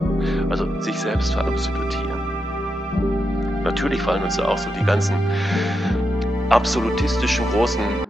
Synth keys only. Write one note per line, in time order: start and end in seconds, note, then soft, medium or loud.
0.00 2.91 E3 medium
0.00 2.92 G3 medium
0.00 0.23 C#4 soft
0.00 0.23 A#4 medium
0.05 2.93 B3 medium
0.05 2.95 D4 medium
0.10 2.96 G4 medium
2.93 5.47 F3 medium
2.93 5.48 G3 medium
2.97 3.04 A3 medium
2.97 5.51 D4 medium
3.02 5.52 A#3 medium
3.02 5.52 G4 medium
5.51 5.89 F3 medium
5.51 5.89 G3 soft
5.51 5.90 A#3 soft
5.51 5.91 D4 soft
5.56 5.91 A4 medium
5.85 8.04 F#3 medium
5.85 8.04 A3 medium
5.90 8.04 B3 medium
5.90 8.04 D4 medium
5.95 8.04 A4 medium